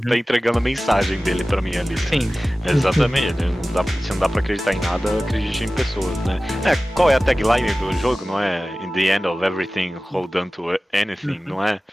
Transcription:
0.54 0.65 A1 loud
0.54 7.91 E4 medium
0.54 kick loud
0.54 closed hi-hat medium
0.54 ride medium
0.78 0.86 A3 medium
0.78 0.86 E4 medium
0.78 0.86 A4 loud
0.78 cross-stick medium
0.78 open hi-hat loud
0.78 ride medium
0.91 1.37 A1 loud
0.91 closed hi-hat medium
1.02 kick loud
1.02 clap loud
1.02 closed hi-hat soft
1.02 ride medium
1.25 1.34 A3 medium
1.25 1.34 E4 medium
1.25 1.34 A4 loud
1.25 open hi-hat medium
1.25 ride medium
1.35 1.71 A1 loud
1.35 7.92 A4 medium
1.35 closed hi-hat medium
1.49 kick loud
1.49 closed hi-hat medium
1.49 ride medium
1.73 1.95 A1 loud
1.73 open hi-hat loud
1.73 ride medium
1.87 closed hi-hat medium
1.97 2.32 A1 loud
1.97 kick loud
1.97 clap loud
1.97 closed hi-hat medium
1.97 ride medium
2.21 7.92 A5 medium
2.21 open hi-hat medium
2.21 ride medium
2.34 2.67 A1 loud
2.34 closed hi-hat medium
2.44 kick loud
2.44 closed hi-hat medium
2.44 ride medium
2.68 2.90 C2 loud
2.68 2.77 A3 medium
2.68 2.77 E4 medium
2.68 2.77 A4 loud
2.68 cross-stick medium
2.68 open hi-hat loud
2.68 ride medium
2.82 clap soft
2.82 closed hi-hat medium
2.92 kick loud
2.92 clap loud
2.92 closed hi-hat medium
2.92 ride medium
3.16 3.62 B1 loud
3.16 3.24 A3 loud
3.16 3.24 E4 medium
3.16 3.24 A4 loud
3.16 open hi-hat loud
3.16 ride medium
3.29 kick medium
3.29 closed hi-hat medium
3.40 kick loud
3.40 closed hi-hat medium
3.40 ride medium
3.63 3.86 A1 loud
3.63 open hi-hat loud
3.63 ride medium
3.77 closed hi-hat medium
3.87 3.99 A1 loud
3.87 kick loud
3.87 clap loud
3.87 closed hi-hat medium
3.87 ride medium
4.01 4.22 A1 loud
4.11 open hi-hat loud
4.11 ride medium
4.25 4.33 A1 loud
4.25 closed hi-hat medium
4.35 4.46 A1 loud
4.35 7.89 E3 medium
4.35 7.89 A3 medium
4.35 6.24 A4 medium
4.35 7.89 E5 medium
4.35 kick loud
4.35 closed hi-hat medium
4.35 ride medium
4.59 4.67 A3 loud
4.59 4.67 E4 medium
4.59 4.67 A4 loud
4.59 cross-stick medium
4.59 open hi-hat loud
4.59 ride medium
4.72 5.18 A1 loud
4.72 closed hi-hat medium
4.83 kick loud
4.83 clap loud
4.83 closed hi-hat soft
4.83 ride medium
5.06 5.15 A3 medium
5.06 5.15 E4 medium
5.06 5.15 A4 loud
5.06 open hi-hat medium
5.06 ride medium
5.20 5.52 A1 loud
5.20 5.26 D5 medium
5.20 closed hi-hat medium
5.30 5.39 D5 medium
5.30 kick loud
5.30 closed hi-hat medium
5.30 ride medium
5.54 5.76 A1 loud
5.54 open hi-hat loud
5.54 ride medium
5.67 closed hi-hat medium
5.78 6.13 A1 loud
5.78 kick loud
5.78 clap loud
5.78 closed hi-hat medium
5.78 ride medium
6.02 open hi-hat medium
6.02 ride medium
6.15 6.48 A1 loud
6.15 closed hi-hat medium
6.25 7.90 B4 medium
6.25 6.34 G5 medium
6.25 kick loud
6.25 closed hi-hat medium
6.25 ride medium
6.39 6.45 G5 medium
6.49 6.71 C2 loud
6.49 6.57 A3 loud
6.49 6.57 E4 medium
6.49 6.57 A4 loud
6.49 cross-stick medium
6.49 open hi-hat loud
6.49 ride medium
6.63 clap soft
6.63 closed hi-hat medium
6.73 kick loud
6.73 clap loud
6.73 closed hi-hat medium
6.73 ride medium
6.97 7.43 G1 medium
6.97 7.05 A3 loud
6.97 7.05 E4 medium
6.97 7.05 A4 loud
6.97 open hi-hat medium
6.97 ride medium
7.10 7.17 A5 medium
7.10 kick medium
7.10 closed hi-hat medium
7.21 7.29 A5 medium
7.21 kick loud
7.21 closed hi-hat medium
7.21 ride medium
7.44 7.67 A1 loud
7.44 8.12 A5 loud
7.44 open hi-hat loud
7.44 ride medium
7.58 closed hi-hat medium
7.68 7.90 G1 loud
7.68 kick loud
7.68 clap loud
7.68 closed hi-hat medium
7.68 ride medium
7.92 8.14 A1 medium
7.92 8.14 E3 medium
7.92 8.10 A3 medium
7.92 8.14 A3 medium
7.92 8.10 E4 medium
7.92 9.79 E4 medium
7.92 8.10 A4 medium
7.92 8.14 A4 medium
7.92 8.14 E5 medium
7.92 kick loud
7.92 crash medium
8.00 9.79 A4 medium
8.31 10.02 A5 medium

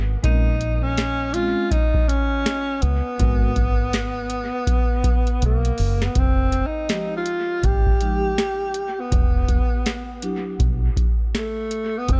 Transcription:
0.00 0.15 G#1 medium
0.23 1.54 A#1 loud
0.23 0.52 G#3 medium
0.23 0.52 C4 medium
0.23 0.52 C#4 medium
0.23 0.85 D#4 loud
0.23 0.52 A#4 medium
0.23 kick loud
0.23 closed hi-hat medium
0.61 closed hi-hat medium
0.83 1.35 C#4 loud
0.98 snare loud
0.98 closed hi-hat medium
1.33 1.62 G#3 medium
1.33 1.63 C4 medium
1.33 1.63 C#4 medium
1.33 1.73 F4 loud
1.33 1.63 F4 medium
1.33 closed hi-hat medium
1.71 2.10 D#4 loud
1.71 kick medium
1.71 closed hi-hat medium
1.94 kick medium
2.08 2.84 C#4 loud
2.08 closed hi-hat medium
2.46 snare loud
2.46 closed hi-hat medium
2.82 3.00 C#2 medium
2.82 5.42 B3 medium
2.82 closed hi-hat medium
3.18 4.50 G#1 loud
3.18 3.47 G#3 medium
3.18 3.48 B3 medium
3.18 3.48 F#4 medium
3.18 3.49 A#4 medium
3.18 kick loud
3.18 closed hi-hat medium
3.56 kick medium
3.56 closed hi-hat medium
3.93 snare loud
3.93 closed hi-hat medium
4.30 closed hi-hat medium
4.67 kick medium
4.67 closed hi-hat medium
5.04 kick loud
5.04 closed hi-hat medium
5.27 closed hi-hat soft
5.42 5.70 B1 medium
5.42 6.07 A#3 medium
5.42 closed hi-hat medium
5.65 closed hi-hat soft
5.78 6.07 F#1 medium
5.78 open hi-hat medium
6.02 6.20 B3 medium
6.02 snare medium
6.15 6.61 F1 medium
6.15 6.68 C4 medium
6.15 kick loud
6.15 closed hi-hat medium
6.52 closed hi-hat medium
6.66 7.15 D#4 medium
6.89 7.18 F3 medium
6.89 7.18 G#3 medium
6.89 7.19 D#4 medium
6.89 7.19 G4 medium
6.89 snare loud
6.89 closed hi-hat medium
7.17 7.66 F4 medium
7.26 closed hi-hat medium
7.63 7.92 G#1 medium
7.63 9.02 G4 loud
7.63 kick medium
7.63 closed hi-hat medium
7.86 kick medium
8.00 8.29 F3 medium
8.00 8.30 G#3 medium
8.00 8.30 D#4 medium
8.00 8.30 G4 medium
8.00 closed hi-hat medium
8.38 snare loud
8.38 closed hi-hat medium
8.74 closed hi-hat medium
9.00 10.47 B3 medium
9.12 9.58 E1 medium
9.12 kick loud
9.12 closed hi-hat medium
9.48 kick medium
9.48 closed hi-hat medium
9.86 snare loud
9.86 closed hi-hat medium
10.22 10.51 F#3 medium
10.22 10.52 D4 medium
10.22 10.52 E4 medium
10.22 10.52 G4 medium
10.22 closed hi-hat medium
10.60 10.88 B1 loud
10.60 kick medium
10.60 closed hi-hat medium
10.97 kick medium
10.97 closed hi-hat medium
11.35 12.00 A3 medium
11.35 snare loud
11.35 closed hi-hat medium
11.71 closed hi-hat medium
11.98 12.10 B3 medium
12.08 12.20 F1 medium
12.08 12.20 C4 loud
12.08 kick loud
12.08 closed hi-hat medium

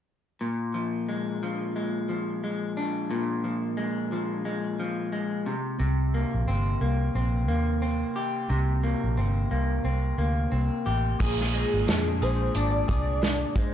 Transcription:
0.41 3.09 A#2 medium
0.74 1.42 F3 soft
1.09 1.75 G#3 soft
1.43 2.08 F3 soft
1.76 2.42 G#3 medium
2.09 3.43 F3 medium
2.44 3.76 G#3 soft
2.77 5.47 D4 medium
3.10 5.46 A#2 medium
3.44 4.11 F3 medium
3.77 4.44 G#3 soft
4.12 4.78 F3 medium
4.45 5.11 G#3 medium
4.80 5.55 F3 medium
5.12 5.54 G#3 medium
5.46 5.78 C3 medium
5.79 6.23 C2 medium
5.79 8.48 C3 medium
6.14 6.81 A#3 medium
6.34 6.45 A#1 medium
6.47 6.75 G1 medium
6.47 7.14 C4 medium
6.81 7.08 C2 medium
6.81 7.48 A#3 soft
7.15 7.48 A#1 medium
7.15 7.81 C4 medium
7.48 8.03 D#2 medium
7.48 8.83 A#3 medium
7.82 9.16 C4 medium
8.16 10.85 G4 medium
8.50 8.93 C2 medium
8.50 11.19 C3 medium
8.83 9.51 A#3 soft
9.04 9.15 A#1 medium
9.17 9.45 G1 medium
9.17 9.84 C4 medium
9.51 9.78 C2 medium
9.51 10.18 A#3 soft
9.84 10.12 C2 medium
9.84 10.51 C4 medium
10.18 10.45 D2 medium
10.18 11.53 A#3 medium
10.52 10.69 C2 medium
10.52 11.28 C4 medium
10.86 11.14 A1 medium
10.86 11.20 G4 medium
11.20 11.63 A#1 medium
11.20 13.73 A#2 medium
11.20 12.21 G#4 medium
11.20 12.24 G#4 loud
11.20 kick loud
11.20 crash medium
11.41 snare soft
11.53 13.55 G#3 medium
11.53 closed hi-hat medium
11.74 11.85 G#1 medium
11.87 12.23 F2 medium
11.87 12.54 D4 medium
11.87 snare loud
11.87 closed hi-hat medium
12.21 12.48 A#1 medium
12.21 12.87 G#4 medium
12.21 12.56 C5 loud
12.21 closed hi-hat medium
12.55 12.82 G#1 medium
12.55 13.21 D4 medium
12.55 13.59 D5 loud
12.55 closed hi-hat medium
12.88 13.43 C2 medium
12.88 13.73 G#4 medium
12.88 kick medium
12.88 closed hi-hat medium
13.22 13.73 D4 medium
13.22 snare medium
13.22 closed hi-hat medium
13.56 13.73 G#3 medium
13.56 13.73 C5 medium
13.56 kick medium
13.56 closed hi-hat medium

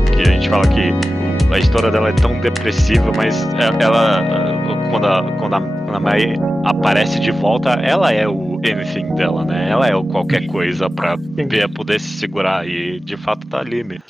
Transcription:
0.00 0.17 F1 medium
0.00 0.22 D#3 medium
0.00 0.27 E4 medium
0.00 0.27 F#4 medium
0.00 6.36 F#4 medium
0.00 0.10 G#4 medium
0.00 0.22 G#4 medium
0.00 0.26 A#4 medium
0.00 2.90 D#5 medium
0.10 0.46 G#4 medium
0.10 0.46 B4 medium
0.24 0.58 F#2 medium
0.24 0.59 E3 medium
0.24 0.59 G#3 medium
0.24 0.60 B3 medium
0.24 2.92 C#4 medium
0.24 2.92 B4 medium
0.24 kick loud
0.24 closed hi-hat medium
0.28 0.61 C#4 medium
0.62 1.99 F#2 medium
0.62 1.99 E3 medium
0.62 2.00 G#3 medium
0.62 0.72 A#3 medium
0.62 kick medium
0.62 closed hi-hat medium
0.66 2.01 C#4 medium
0.72 2.04 B3 medium
1.03 finger snap loud
1.03 closed hi-hat medium
1.40 kick medium
1.40 closed hi-hat medium
1.63 kick medium
1.78 closed hi-hat medium
2.17 kick loud
2.17 closed hi-hat medium
2.56 finger snap loud
2.56 closed hi-hat medium
2.78 kick medium
2.93 6.37 B2 medium
2.93 3.62 D#3 medium
2.93 3.62 F#3 medium
2.93 3.63 A#3 medium
2.93 6.37 A#4 medium
2.93 6.37 D#5 medium
2.93 kick medium
2.93 closed hi-hat medium
2.97 3.64 C#4 loud
3.70 5.06 D#3 medium
3.70 5.07 F#3 medium
3.70 5.08 A#3 medium
3.74 5.09 C#4 medium
6.00 6.35 D#3 medium
6.00 6.36 F#3 medium
6.00 6.37 A#3 medium
6.04 6.37 C#4 medium
6.39 6.74 D#3 medium
6.39 6.74 F#3 medium
6.39 6.75 A#3 medium
6.43 6.76 C#4 medium
6.77 8.14 D#3 medium
6.77 8.15 F#3 medium
6.77 8.15 A#3 medium
6.82 8.16 C#4 medium
8.72 9.07 D#5 medium
9.08 9.39 D#3 medium
9.08 9.44 F#3 medium
9.08 9.44 A#3 medium
9.08 9.46 F#5 medium
9.12 9.45 D#4 medium
9.40 12.53 D#3 medium
9.46 12.59 F#3 medium
9.51 12.64 A#3 medium
9.57 12.70 C#4 medium

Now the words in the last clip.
Que a gente fala que a história dela é tão depressiva, mas e- ela, uh, quando a, quando a, quando a Mai aparece de volta, ela é o anything dela, né? Ela é o qualquer coisa pra. Bia poder se segurar e de fato tá ali mesmo.